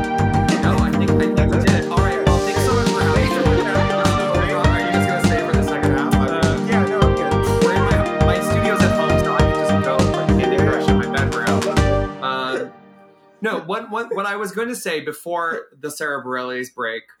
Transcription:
Already playing: analog synth pad D#3 G3 A#3 G4, synth keys A#3 D#4 G4 A#4, analog synth lead G5
0.04 closed hi-hat
0.18 fm bass G1, synth keys A#3 D#4 G4 A#4, closed hi-hat
0.34 fm bass G1, closed hi-hat
0.48 synth keys A#3 D#4 G4 A#4, snare, closed hi-hat
0.63 fm bass G1, closed hi-hat
0.78 synth keys A#3 D#4 G4 A#4, kick, closed hi-hat
0.93 fm bass G2, closed hi-hat
1.08 fm bass G1, synth keys A#3 D#4 G4 A#4, closed hi-hat
1.23 closed hi-hat
1.37 fm bass G1, synth keys A#3 D#4 G4 A#4, kick, closed hi-hat
1.52 fm bass G1, closed hi-hat
1.67 fm bass G1, synth keys A#3 D#4 G4 A#4, snare, closed hi-hat
1.82 closed hi-hat
1.97 fm bass G1, synth keys A#3 D#4 G4 A#4, analog synth lead G4, kick, open hi-hat
2.12 closed hi-hat
2.26 fm bass G1, analog synth pad D3 G3 A#3 G4, synth keys D4 G4 A#4, analog synth lead G4, clean electric guitar D5, kick, closed hi-hat, downlifter
2.42 closed hi-hat
2.56 fm bass G1, synth keys D4 G4 A#4, clean electric guitar A#4, closed hi-hat
2.71 fm bass G1, analog synth lead A#4, closed hi-hat
2.86 synth keys D4 G4 A#4, snare, closed hi-hat
3.01 fm bass G1, clean electric guitar G4, closed hi-hat
3.15 fm bass G1, synth keys D4 G4 A4, analog synth lead C5, kick, closed hi-hat
3.31 clean electric guitar F4, closed hi-hat
3.45 fm bass G1, synth keys D4 G4 A#4, clean electric guitar G4, analog synth lead A#4, kick, closed hi-hat
3.60 closed hi-hat
3.75 fm bass G1, synth keys D4 G4 A#4, analog synth lead D5, closed hi-hat
3.90 clean electric guitar G4, closed hi-hat
4.04 fm bass G1, synth keys D4 G4 A#4, analog synth lead D5, snare, closed hi-hat
4.20 closed hi-hat
4.34 fm bass F1, synth keys D4 G4 C5, clean electric guitar F4, closed hi-hat
4.49 closed hi-hat
4.64 fm bass G1, synth keys D4 G4 A#4, clean electric guitar A#4, analog synth lead F5, kick, closed hi-hat
4.80 closed hi-hat
4.94 fm bass G2, synth keys D4 A#4, clean electric guitar G4, closed hi-hat
5.09 closed hi-hat
5.24 fm bass G1, synth keys D4 G4 A#4, snare, closed hi-hat
5.38 clean electric guitar F4, closed hi-hat
5.43 analog synth lead D#5
5.53 fm bass G2, synth keys D4 G4 A#4, kick, closed hi-hat
5.68 clean electric guitar G4, closed hi-hat
5.83 fm bass G1, synth keys D4 G4 A#4, closed hi-hat
5.98 closed hi-hat
6.13 fm bass G2, synth keys D4 G4 A#4, clean electric guitar G4, kick, closed hi-hat
6.28 closed hi-hat
6.42 fm bass G1, synth keys D4 G4 A#4, snare, closed hi-hat
6.58 closed hi-hat
6.72 fm bass G2, synth keys D4 G4 A#4, analog synth lead G4, closed hi-hat
6.87 closed hi-hat
7.02 fm bass G1, analog synth pad D#3 G4, synth keys D#4 G4 A#4, analog synth lead G4, clean electric guitar C5, kick, closed hi-hat
7.17 closed hi-hat
7.31 fm bass G1, synth keys D#4 G4 A#4, clean electric guitar A#4, closed hi-hat
7.46 fm bass G1, analog synth lead A#4, closed hi-hat
7.61 synth keys D#4 G4 C5, snare, closed hi-hat
7.76 fm bass G1, clean electric guitar G4, closed hi-hat
7.91 fm bass G1, synth keys D#4 G4 A#4, analog synth lead D#5, kick, closed hi-hat
8.06 clean electric guitar F4, closed hi-hat
8.21 fm bass G1, synth keys D#4 G4 A#4, clean electric guitar G4, kick, closed hi-hat
8.35 closed hi-hat
8.50 fm bass G1, synth keys D#4 G4 A#4, closed hi-hat
8.65 clean electric guitar G4, closed hi-hat
8.80 fm bass G1, synth keys D#4 G4 A#4, snare, closed hi-hat
8.95 closed hi-hat
9.10 fm bass F1, synth keys D#4 G4 A#4, clean electric guitar F4, closed hi-hat
9.25 closed hi-hat
9.39 fm bass G1, synth keys D#4 G4 A#4, clean electric guitar A#4, kick, closed hi-hat
9.55 closed hi-hat
9.69 fm bass G2, synth keys D#4 G4 A#4, clean electric guitar G4, closed hi-hat
9.84 closed hi-hat
9.99 fm bass G1, synth keys D#4 G4 A#4, snare, closed hi-hat
10.14 clean electric guitar F4, closed hi-hat
10.29 fm bass G2, synth keys D#4 G4 A#4, kick, open hi-hat
10.44 clean electric guitar G4, closed hi-hat
10.58 fm bass G1, synth keys D#4 G4 A#4, closed hi-hat
10.73 closed hi-hat
10.88 fm bass G2, synth keys D#4 G4 A#4, clean electric guitar G4, kick, closed hi-hat
11.03 closed hi-hat
11.18 fm bass G1, synth keys D#4 G4 A#4, clap, closed hi-hat
11.33 clap, closed hi-hat
11.47 fm bass G2, synth keys D#4 G4 A#4, clap, open hi-hat
11.62 clap, closed hi-hat
11.77 fm bass G1, analog synth pad D3 G3 A#3 G4, synth keys D4 G4 A#4, clean electric guitar G4, analog synth lead D5, kick, snare, clap

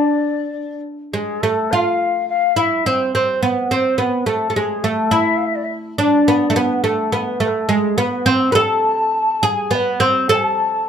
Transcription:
Already playing: oud D4, ney D5
1.13 oud G#3, ney G#4
1.41 oud A3, ney A4
1.71 oud F4, ney F5
2.29 ney F5
2.56 oud E4, ney F5
2.61 ney E5
2.86 oud C4, ney C5
3.14 oud C4, ney C5
3.41 oud B3, ney B4
3.70 oud C4, ney C5
3.98 oud B3, ney B4
4.26 oud A3, ney A4
4.50 oud A3
4.56 oud G#3, ney G#4
4.84 oud A3, ney A4
5.11 oud E4, ney E5
5.37 ney F5
5.46 ney E5
5.55 ney D5
5.64 ney E5
5.98 oud D4, ney D5
6.28 oud B3
6.50 oud A3
6.56 oud B3, ney B4
6.84 oud A3
6.88 ney A4
7.12 oud B3, ney B4
7.40 oud A3, ney B4
7.48 ney A4
7.69 oud G#3
7.73 ney G#4
7.98 oud B3, ney B4
8.26 oud C4
8.31 ney C5
8.52 oud A4 B4
8.60 ney A5
9.43 oud G#4, ney G#5
9.71 oud B3
9.75 ney B4
10.00 oud C4, ney C5
10.29 oud A4, ney G#5
10.45 ney A5

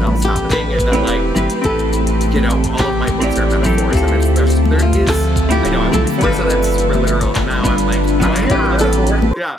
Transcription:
Already playing: sub bass A1, ambient pad A3 C4 G4, hollow-body jazz guitar C4 E4 G4 B4
0.07 high conga
0.22 nylon-string guitar G4, shaker
0.36 kick, closed hi-hat, shaker
0.50 sub bass A1, nylon-string guitar B4, kick, clap, closed hi-hat, shaker
0.79 kick, shaker
0.92 hollow-body jazz guitar C4 E4 G4 B4, closed hi-hat, high conga, shaker
1.07 sub bass E1, closed hi-hat, shaker
1.35 sub bass G1, hollow-body jazz guitar C4 E4 G4 B4, high conga, low conga, shaker
1.50 closed hi-hat, shaker
1.62 sub bass A1, hollow-body jazz guitar C4 E4, nylon-string guitar A4, kick, closed hi-hat, shaker
1.66 hollow-body jazz guitar G4 B4
1.79 shaker
1.93 shaker
2.07 closed hi-hat, shaker
2.21 closed hi-hat, shaker
2.36 high conga
2.50 shaker
2.64 kick, closed hi-hat, shaker
2.78 sub bass A1, nylon-string guitar G4, kick, clap, closed hi-hat, shaker
3.07 sub bass A1, kick, shaker
3.20 hollow-body jazz guitar C4 E4 G4 D5, closed hi-hat, shaker
3.36 sub bass A1, closed hi-hat, shaker
3.50 shaker
3.63 hollow-body jazz guitar C4 E4 G4 A4, kick, low conga, shaker
3.78 closed hi-hat, shaker
3.90 sub bass D2, ambient pad D3 F3 E5, hollow-body jazz guitar C4 E4, kick, closed hi-hat, shaker
3.94 ambient pad C4, hollow-body jazz guitar F4 A4
4.08 shaker
4.22 shaker
4.36 closed hi-hat, shaker
4.50 closed hi-hat, shaker
4.65 high conga
4.79 nylon-string guitar F4, shaker
4.93 kick, closed hi-hat, shaker
5.07 sub bass D2, nylon-string guitar A4, kick, clap, closed hi-hat, shaker
5.36 kick, shaker
5.49 hollow-body jazz guitar C4 E4 F4 A4, nylon-string guitar G4, closed hi-hat, high conga, shaker
5.64 sub bass D1, closed hi-hat, shaker
5.92 sub bass C2, hollow-body jazz guitar C4 E4 F4 A4, nylon-string guitar A4, high conga, low conga, shaker
6.07 closed hi-hat, shaker
6.19 sub bass G1, ambient pad G3 D4 F4 A4 B4, hollow-body jazz guitar B3 D4, kick, closed hi-hat, shaker
6.23 hollow-body jazz guitar F4 A4, nylon-string guitar B4
6.36 shaker
6.50 shaker
6.64 closed hi-hat, shaker
6.78 closed hi-hat, shaker
6.93 high conga, shaker
7.07 shaker
7.21 kick, closed hi-hat, shaker
7.35 sub bass G1, kick, clap, closed hi-hat, shaker
7.50 shaker
7.63 sub bass G1, hollow-body jazz guitar B3 D4 F4 B4, kick, shaker
7.78 closed hi-hat, shaker
7.92 closed hi-hat, shaker
8.08 shaker
8.20 hollow-body jazz guitar B3 D4 F4 B4, kick, low conga, shaker
8.36 closed hi-hat, shaker
8.47 sub bass A1, ambient pad A3 C4, hollow-body jazz guitar C4 E4, kick, closed hi-hat, shaker
8.51 ambient pad G4, hollow-body jazz guitar G4 B4, nylon-string guitar G4
8.79 nylon-string guitar A4, shaker
8.93 closed hi-hat, shaker
9.07 closed hi-hat, shaker
9.22 high conga

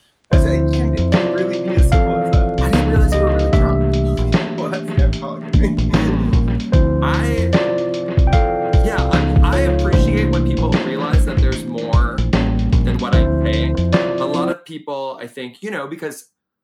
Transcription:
0.32 fingered electric bass D2, tine electric piano F3 C4 E4 C5 E5, kick, closed hi-hat
0.73 closed hi-hat
0.97 fingered electric bass F2, closed hi-hat
1.12 tine electric piano F4 D5, snare, closed hi-hat
1.38 closed hi-hat
1.53 closed hi-hat
1.77 fingered electric bass C2, kick, closed hi-hat
1.92 tine electric piano E3 F3 C4 A4 F5, kick, closed hi-hat
2.33 kick, closed hi-hat
2.58 fingered electric bass C2, closed hi-hat
2.73 fingered electric bass C#2, tine electric piano F3 B3 D#4, snare, closed hi-hat
2.96 kick
3.12 tine electric piano G4 D#5, closed hi-hat
3.39 closed hi-hat
3.53 fingered electric bass C2, tine electric piano E3 A3 A#3 D4 G4 E5, kick, closed hi-hat
3.93 closed hi-hat
4.17 fingered electric bass A#1, closed hi-hat
4.32 snare, closed hi-hat
4.58 closed hi-hat
4.74 closed hi-hat
4.97 fingered electric bass A1, kick, closed hi-hat
5.13 closed hi-hat
5.53 tine electric piano E3 A3 A#3 D4, kick, closed hi-hat
5.78 fingered electric bass A#1, closed hi-hat
5.93 fingered electric bass A1, tine electric piano G3 A#3 C#4, snare, closed hi-hat
6.33 fingered electric bass A#1, kick, closed hi-hat
6.60 closed hi-hat
6.72 fingered electric bass D2, tine electric piano F3 C4 E4 C5, kick, closed hi-hat
7.14 closed hi-hat
7.38 fingered electric bass F2, closed hi-hat
7.53 tine electric piano F4 D5, snare, closed hi-hat
7.78 closed hi-hat
7.94 closed hi-hat
8.17 fingered electric bass C2, kick, closed hi-hat
8.27 tine electric piano G5
8.33 tine electric piano A4 F5, kick, closed hi-hat
8.73 kick, closed hi-hat
8.98 fingered electric bass C2, closed hi-hat
9.13 fingered electric bass C#2, tine electric piano F3 B3 D#4, snare, closed hi-hat
9.36 kick
9.53 tine electric piano F4 C#5, closed hi-hat
9.79 closed hi-hat
9.93 fingered electric bass C2, tine electric piano E3 A3 A#3 D4 E4 C5, kick, closed hi-hat
10.17 closed hi-hat
10.33 closed hi-hat
10.57 fingered electric bass A#1, closed hi-hat
10.72 snare, closed hi-hat
10.99 snare
11.13 kick, closed hi-hat
11.37 fingered electric bass A1, kick, closed hi-hat
11.52 closed hi-hat
11.78 closed hi-hat
11.93 kick, closed hi-hat
12.18 fingered electric bass A#1, closed hi-hat
12.33 fingered electric bass A1, tine electric piano G3 A#3 C#4, snare, closed hi-hat
12.59 closed hi-hat
12.72 fingered electric bass A#1, kick, closed hi-hat
12.99 closed hi-hat
13.13 fingered electric bass D2, tine electric piano F3 C4 E4 C5 E5, kick, closed hi-hat
13.53 closed hi-hat
13.77 fingered electric bass F2, closed hi-hat
13.92 tine electric piano F4 D5, snare, closed hi-hat
14.18 closed hi-hat
14.34 tine electric piano F3 C4 E4, closed hi-hat

